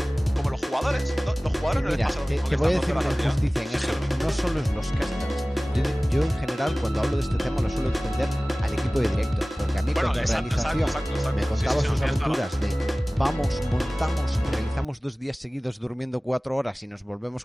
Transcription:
Already playing: C#2 A4
0.18 kick, open hi-hat
0.26 kick, open hi-hat
0.36 snare
0.44 kick, open hi-hat
0.63 snare, open hi-hat
0.73 snare
0.81 C#2, snare, open hi-hat
0.91 B4, snare
0.99 open hi-hat
1.09 B4, snare
1.18 snare, open hi-hat
1.27 kick
1.36 F#1, open hi-hat
1.46 kick
1.54 snare, open hi-hat
1.64 B4
1.72 F#1 B4, kick, open hi-hat
1.91 open hi-hat
2.01 kick
2.09 snare, open hi-hat
2.19 snare
2.27 C#2, open hi-hat
2.37 snare
2.46 open hi-hat
2.64 kick, open hi-hat
2.74 C#2, snare
2.82 snare, open hi-hat
3.01 snare, open hi-hat
3.10 snare, open hi-hat
3.19 snare, open hi-hat
3.29 snare
3.37 kick, open hi-hat
3.47 kick
3.56 snare, open hi-hat
3.65 snare
3.74 C#2, snare, open hi-hat
3.84 snare, open hi-hat
3.88 snare, open hi-hat
3.92 snare, open hi-hat
4.02 snare
4.11 snare, open hi-hat
4.20 A1, snare, open hi-hat
4.29 A1, snare, open hi-hat
4.39 snare, open hi-hat
4.47 F#1, snare, open hi-hat
4.57 snare
4.65 F#1 A3 E4 F#4 C#5 E6, kick, open hi-hat
4.84 open hi-hat
4.93 kick
5.02 snare, open hi-hat
5.12 snare
5.20 C#2 B4, open hi-hat
5.30 B4, snare
5.39 open hi-hat
5.57 A3 E4 F#4 C#5, snare, open hi-hat
5.67 C#2
5.75 A4, kick, open hi-hat
5.85 snare, open hi-hat
6.03 kick, open hi-hat
6.12 A3 E4 F#4 C#5, kick, open hi-hat
6.21 snare
6.30 kick, open hi-hat
6.48 snare, open hi-hat
6.58 F#4, snare
6.67 C#2 E4, snare, open hi-hat
6.76 snare
6.85 open hi-hat
6.95 snare
7.03 snare, open hi-hat
7.13 kick
7.21 F#1, open hi-hat
7.31 kick
7.39 A3 E4 F#4 C#5, snare, open hi-hat
7.58 F#1 A3 E4 F#4 C#5, kick, open hi-hat
7.76 open hi-hat
7.86 kick
7.95 snare, open hi-hat
8.04 snare
8.13 C#2, open hi-hat
8.23 snare
8.31 open hi-hat
8.49 A3 E4 F#4 C#5, snare, open hi-hat
8.59 C#2, kick
8.68 open hi-hat
8.78 snare, open hi-hat
8.86 kick
8.96 open hi-hat
9.04 A3 E4 F#4 C#5, snare, open hi-hat
9.14 kick
9.23 open hi-hat
9.33 kick
9.41 snare, open hi-hat
9.51 snare
9.59 C#2, snare, open hi-hat
9.69 snare
9.78 open hi-hat
9.87 snare
9.96 snare, open hi-hat
10.06 A1, kick
10.14 A1, open hi-hat
10.24 A3 E4 F#4 C#5, kick
10.32 F#1, open hi-hat
10.51 F#1 B3 E4 A4 C#5, kick, open hi-hat
10.69 open hi-hat
10.79 kick
10.87 snare, open hi-hat
10.97 snare
11.06 C#2 B4, open hi-hat
11.15 B4, snare
11.24 open hi-hat
11.42 B3 E4 A4 C#5, snare, open hi-hat
11.52 C#2
11.60 A4, kick, open hi-hat
11.70 snare, open hi-hat
11.89 kick, open hi-hat
11.97 B3 E4 A4 C#5, kick, open hi-hat
12.07 snare
12.16 kick, open hi-hat
12.34 snare, open hi-hat
12.44 snare
12.52 C#2, snare, open hi-hat
12.62 B4, snare
12.70 open hi-hat
12.80 B4, snare
12.89 snare, open hi-hat
12.98 kick
13.07 F#1, open hi-hat
13.17 kick
13.25 B3 E4 A4 C#5, snare, open hi-hat
13.35 B4
13.43 F#1 B3 E4 A4 B4 C#5, kick, open hi-hat
13.62 open hi-hat
13.72 kick
13.80 snare, open hi-hat
13.90 snare
13.98 C#2, open hi-hat
14.08 snare
14.17 open hi-hat
14.35 B3 E4 A4 C#5, kick, open hi-hat
14.45 C#2, snare
14.53 snare, open hi-hat

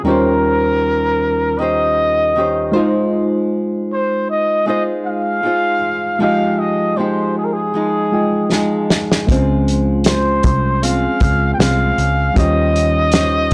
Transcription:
0.03 D#2 D#3 G3 C#4 F4 A#4
0.08 G4 C5
1.59 D#3 C#4 G4 C5 D#5
2.36 D#3 C#4 G4 C5
2.72 G#3 D#4 F4 C5
2.77 G#3 D#4 C5
3.93 C5
4.30 D#5
4.66 G#3 D#4 F4 C5 D#5
5.06 F5
5.43 G#3 D#4 F4 C5
6.19 F3 G#3 D#4 F4 G4 F5 G5
6.24 D#5
6.60 D#5
6.97 F3 G#3 D#4 G4 C5
7.38 G#4
7.45 A#4
7.53 G#4
7.74 F3 G#3 D#4
8.12 G#3 F4 D#5 G5
8.51 F3 G#3 D#4, snare
8.90 snare
9.12 snare
9.27 C#2 G#3 C#4 F4, kick, closed hi-hat
9.31 C4 F4 C5
9.68 closed hi-hat
10.04 C5, snare, closed hi-hat
10.43 C2, kick, closed hi-hat
10.83 G#3 C4 F4 F5, closed hi-hat
11.20 C#2, kick, closed hi-hat
11.54 G5
11.59 C2 G#3 C4 F4 F5, snare, closed hi-hat
11.98 C#2, closed hi-hat
12.34 D#2 D#3 G3 C#4 F4 G4 D#5, kick, closed hi-hat
12.39 C5 C#5
12.76 closed hi-hat
13.12 D#3 C#4, snare, closed hi-hat
13.16 G4 C5

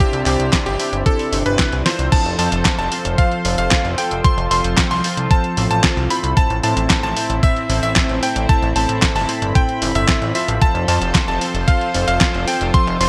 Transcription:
Already playing: C3 C4 D4 E4 G4 C5
0.00 G4, kick, closed hi-hat
0.13 C2, closed hi-hat
0.26 C2 C3 D4 E4 G4 C5, clap, open hi-hat
0.40 C2, closed hi-hat
0.53 kick, snare, clap, closed hi-hat
0.66 G1 G4, closed hi-hat
0.80 C3 D4 E4 G4 C5, open hi-hat
0.93 G1, closed hi-hat
1.06 A4, kick, closed hi-hat
1.19 open hi-hat
1.32 G1 C3 D4 E4 G4 C5, open hi-hat
1.46 G1 C3 D4 E4 G4 B4 C5, closed hi-hat
1.59 kick, snare, clap, closed hi-hat
1.72 C2, closed hi-hat
1.86 F3 C4 F4 A4 C5, snare, open hi-hat
1.99 C2, closed hi-hat
2.12 F3 F4 A4 C5 A5, kick, closed hi-hat, crash
2.25 F1, closed hi-hat
2.39 F2 F3 C4 F4 A4 C5 A5, open hi-hat
2.52 F1, closed hi-hat
2.65 kick, snare, clap, closed hi-hat
2.79 F1 A5, closed hi-hat
2.92 F3 C4 F4 A4 C5, open hi-hat
3.05 F1, closed hi-hat
3.18 F5, kick, closed hi-hat
3.32 closed hi-hat
3.45 F1 F3 C4 F4 A4 C5, open hi-hat
3.58 F1 F5, closed hi-hat
3.71 kick, snare, clap, closed hi-hat
3.85 F1, closed hi-hat
3.98 F3 C4 F4 A4 C5 G5, open hi-hat
4.11 F1, closed hi-hat
4.24 C6, kick, closed hi-hat
4.38 F1, closed hi-hat
4.51 F1 F3 C4 F4 A4 C5 C6, open hi-hat
4.64 F1, closed hi-hat
4.78 kick, snare, clap, closed hi-hat
4.91 C2 C6, open hi-hat
5.04 F3 C4 F4 A4 C5, open hi-hat
5.17 C2, closed hi-hat
5.31 A5, kick, closed hi-hat
5.44 closed hi-hat
5.57 A1 F3 C4 F4 A4 C5, open hi-hat
5.71 A1 A5, closed hi-hat
5.84 kick, snare, clap, closed hi-hat
5.97 C2, closed hi-hat
6.10 A2 C4 E4 A4 C5 B5, open hi-hat
6.24 C2, closed hi-hat
6.37 C4 E4 A5, kick, closed hi-hat
6.50 A1, closed hi-hat
6.63 A2 C4 E4 A4 C5 A5, open hi-hat
6.77 A1, closed hi-hat
6.90 kick, snare, clap, closed hi-hat
7.03 A1 A5, closed hi-hat
7.17 A2 C4 E4 A4 C5, open hi-hat
7.30 A1, closed hi-hat
7.43 E5, kick, closed hi-hat
7.56 closed hi-hat
7.70 A1 A2 C4 E4 A4 C5, open hi-hat
7.83 A1 E5, closed hi-hat
7.96 kick, snare, clap, closed hi-hat
8.09 A1, closed hi-hat
8.23 A2 C4 E4 A4 C5 G5, open hi-hat
8.36 A1, closed hi-hat
8.49 A5 B5, kick, closed hi-hat
8.62 A1, closed hi-hat
8.76 A1 A2 C4 E4 A4 C5 A5, open hi-hat
8.89 A1, closed hi-hat
9.02 kick, snare, clap, closed hi-hat
9.15 G1 A5, open hi-hat
9.29 A2 C4 E4 A4 C5, open hi-hat
9.42 G1, closed hi-hat
9.55 G5, kick, closed hi-hat
9.69 closed hi-hat
9.82 G1 A2 C4 E4 A4 C5, open hi-hat
9.95 G1 A2 C4 E4 A4 C5 E5, closed hi-hat
10.08 kick, snare, clap, closed hi-hat
10.22 A1, closed hi-hat
10.35 F3 C4 F4 A4 C5 E5, open hi-hat
10.48 A1, closed hi-hat
10.62 F3 F4 A4 C5 A5, kick, closed hi-hat
10.75 F1, closed hi-hat
10.88 F2 F3 C4 F4 A4 C5 A5, open hi-hat
11.01 F1, closed hi-hat
11.15 kick, snare, clap, closed hi-hat
11.28 F1 A5, closed hi-hat
11.41 F3 C4 F4 A4 C5, open hi-hat
11.54 F1, closed hi-hat
11.68 F5, kick, closed hi-hat
11.81 closed hi-hat
11.94 F1 F3 C4 F4 A4 C5, open hi-hat
12.08 F1 F5, closed hi-hat
12.21 kick, snare, clap, closed hi-hat
12.34 F1, closed hi-hat
12.48 F3 C4 F4 A4 C5 G5, open hi-hat
12.61 F1, closed hi-hat
12.74 C6, kick, closed hi-hat
12.87 F1, closed hi-hat
13.01 F1 F3 C4 F4 A4 C5 C6, open hi-hat

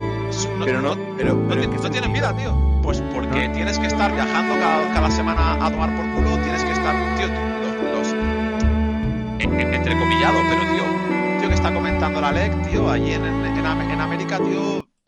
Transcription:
Already playing: A1 A2 G3 D4 E4 A4 E5 D6
1.22 A1 A2 G3 B3 C#4 E4 A4 G5 C#6
1.64 A1
2.05 A1
2.46 C#2
2.88 D2 D3 A3 C#4 F#4 A4 C#5 F#5 A5
3.34 D4
4.15 F#4
4.53 A3 D4 F#4 C#5
4.95 D2 E4
5.36 D2 D4
5.77 D2 F#4
6.16 D2 D3 A3 D4 F#4 B4 A5 D6
7.81 A3 D4 F#4 D5
8.21 D2
8.62 D2
9.03 B1
9.43 E2 E3 F#3 B3 D4 E4 B4 D5 G5 E6
9.49 D4
9.88 E4
11.09 B3 D4 E4 B4
11.49 E2
11.90 E2
12.32 E2
12.72 A1 A2 E3 G3 C#4 E4 A4 C#6
14.38 G3 C#4 E4 A4

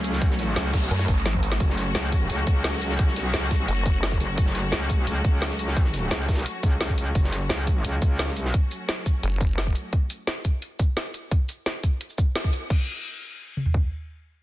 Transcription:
Already playing: C#2 F#3 A3 C#4 G#4
0.04 closed hi-hat, shaker
0.13 snare
0.21 F#4, kick, closed hi-hat, noise sweep
0.30 snare
0.39 snare, closed hi-hat, shaker
0.56 C#2, snare, closed hi-hat
0.73 kick, snare, closed hi-hat, shaker
0.91 F#2, closed hi-hat
0.99 snare, closed hi-hat, shaker
1.08 G#1, kick, closed hi-hat, shaker
1.17 closed hi-hat
1.25 snare, closed hi-hat, high tom
1.34 kick, high tom, shaker
1.43 closed hi-hat, shaker
1.52 snare
1.60 F#1, kick, closed hi-hat
1.70 snare
1.78 snare, closed hi-hat, shaker
1.95 C#2, snare, closed hi-hat
2.12 kick, closed hi-hat, shaker
2.29 C#2, closed hi-hat
2.47 C#2, kick, closed hi-hat, shaker
2.64 snare, closed hi-hat
2.73 snare, shaker
2.82 closed hi-hat, shaker
2.90 snare
2.99 kick, closed hi-hat
3.07 C2, snare
3.16 snare, closed hi-hat, shaker
3.34 C#2, snare, closed hi-hat
3.51 kick, snare, closed hi-hat, shaker
3.68 F#1, closed hi-hat
3.85 kick, closed hi-hat, shaker
4.03 snare, closed hi-hat
4.12 kick, snare, shaker
4.20 F#1, closed hi-hat, shaker
4.38 F#1, kick, closed hi-hat
4.46 snare
4.55 snare, closed hi-hat, shaker
4.72 C#2, snare, closed hi-hat
4.90 kick, closed hi-hat, shaker
5.07 C#2, closed hi-hat
5.25 C#2, kick, closed hi-hat, shaker
5.42 snare, closed hi-hat
5.50 snare, shaker
5.59 closed hi-hat, shaker
5.68 snare
5.76 kick, closed hi-hat
5.85 snare
5.94 snare, closed hi-hat, shaker
6.11 C#2, snare, closed hi-hat
6.29 kick, snare, closed hi-hat, shaker
6.33 snare, closed hi-hat
6.37 snare, closed hi-hat
6.46 closed hi-hat
6.63 C#2, kick, closed hi-hat, shaker
6.80 snare, closed hi-hat
6.89 kick, snare, shaker
6.98 closed hi-hat, shaker
7.15 F#1, kick, closed hi-hat
7.24 snare
7.32 snare, closed hi-hat, shaker
7.49 C#2, snare, closed hi-hat
7.67 kick, closed hi-hat, shaker
7.84 C#2, closed hi-hat
8.02 C#2, kick, closed hi-hat, shaker
8.19 snare, closed hi-hat
8.28 snare, shaker
8.36 closed hi-hat, shaker
8.45 snare
8.54 kick, closed hi-hat
8.71 closed hi-hat, shaker
8.89 snare, closed hi-hat
9.06 kick, closed hi-hat, shaker
9.23 F#1, closed hi-hat
9.41 kick, closed hi-hat, shaker
9.58 snare, closed hi-hat
9.67 kick, shaker
9.75 closed hi-hat, shaker
9.93 kick, closed hi-hat
10.10 closed hi-hat, shaker
10.27 snare, closed hi-hat
10.45 kick, closed hi-hat, shaker
10.62 closed hi-hat
10.79 kick, closed hi-hat, shaker
10.97 snare, closed hi-hat
11.05 shaker
11.14 closed hi-hat, shaker
11.31 kick, closed hi-hat
11.49 closed hi-hat, shaker
11.66 snare, closed hi-hat
11.83 kick, closed hi-hat, shaker
12.01 closed hi-hat
12.10 shaker
12.18 kick, closed hi-hat, shaker
12.36 snare, closed hi-hat
12.44 kick, shaker
12.53 closed hi-hat, shaker
12.70 kick, crash
13.57 mid tom
13.66 floor tom
13.74 kick

